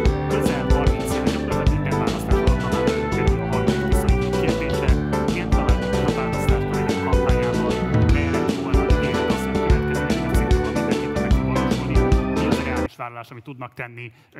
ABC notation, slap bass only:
X:1
M:4/4
L:1/8
Q:"Swing" 1/4=149
K:G
V:1 name="Slap bass" clef=bass
D,,2 B,,, C,, A,,, C,, D,, F,,, | G,,,2 A,,,2 B,,, C,, D,, G,,, | A,,,2 ^C,,2 B,,,2 A,,, C,, | D,,2 A,,,2 B,,, C,, A,,, F,,, |
G,,,2 F,,2 B,,, A,,, B,,, ^D,, | E,,2 F,,2 D,, E,, C,, C,, | D,,2 B,,,2 D,, E,, D,, C,, | C,,2 B,,,2 C,, D,, _E,,2 |]